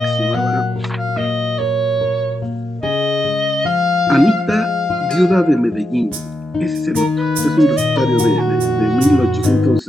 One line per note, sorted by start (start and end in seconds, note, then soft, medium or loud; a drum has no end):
0.00 2.82 A#2 medium
0.00 1.17 A#3 soft
0.00 0.75 A#4 medium
0.00 0.36 D#5 medium
0.34 2.78 F#3 medium
0.34 0.69 F#5 medium
0.76 1.58 A#4 medium
0.97 1.19 F5 medium
1.18 2.41 A#3 soft
1.18 1.60 D#5 medium
1.58 2.00 A#4 medium
1.58 2.41 C#5 medium
2.01 2.78 A#4 soft
2.42 2.78 A#3 soft
2.83 3.65 C#3 medium
2.83 4.90 G#4 medium
2.83 3.61 D#5 medium
3.25 4.48 G#3 medium
3.65 6.08 F3 soft
3.65 4.44 F5 medium
4.07 4.89 F4 soft
4.49 5.71 G#3 soft
4.49 5.69 F5 medium
4.90 5.11 F4 soft
5.11 6.14 G#4 soft
5.31 6.08 F4 soft
5.72 6.13 G#3 soft
6.12 8.60 D#2 medium
6.12 shaker medium
6.54 9.39 D#4 medium
6.75 shaker soft
6.95 9.44 D#3 medium
6.95 7.06 A#4 medium
6.95 shaker medium
7.17 7.59 B4 medium
7.36 9.39 A#3 medium
7.36 shaker medium
7.58 7.79 C#5 medium
7.77 9.44 A#2 soft
7.77 7.99 D#5 medium
7.77 shaker medium
7.97 8.40 A#4 medium
8.19 9.39 F#4 medium
8.19 shaker medium
8.39 9.64 F#4 medium
8.61 9.02 F2 medium
8.61 shaker medium
9.02 9.43 F#2 medium
9.02 shaker medium
9.43 9.79 G#2 medium
9.43 9.79 D#3 medium
9.43 9.79 B3 medium
9.43 9.79 D#4 medium
9.43 shaker medium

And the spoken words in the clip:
que se llamaba Anita, viuda de Medellín. Ese es el otro. Es un recetario de, de, 1800.